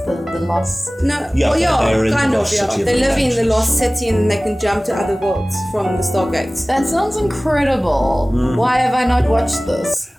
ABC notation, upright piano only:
X:1
M:4/4
L:1/8
Q:"Swing" 1/4=193
K:Amix
V:1 name="Upright piano"
c e2 c2 B3- | B z6 z | z8 | f2 e d f e d e |
f ^g2 a2 f3- | f z6 z | z8 | f2 e d f e2 d |]
V:2 name="Upright piano"
[G,B,CE]3 z4 z | z3 [F,A,=CE] z4 | z2 [G,B,CE] z4 [F,A,=CD] | z2 [F,A,=CE] z4 [F,A,C=F] |
z4 z [F,A,^B,=F]2 [G,=B,CE]- | [G,B,CE]2 z [G,B,CE]3 [G,B,CE] z | z3 [F,^A,CE]3 [F,A,CE] z | z3 [F,A,CD]3 [F,A,CE] z |]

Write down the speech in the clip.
the the lost? No, Yeah, well, but yeah, they're in the kind of, lost yeah. city of They live in the Atlantis. lost city and they can jump to other worlds from the Stargate. That sounds incredible. Mm-hmm. Why have I not watched this?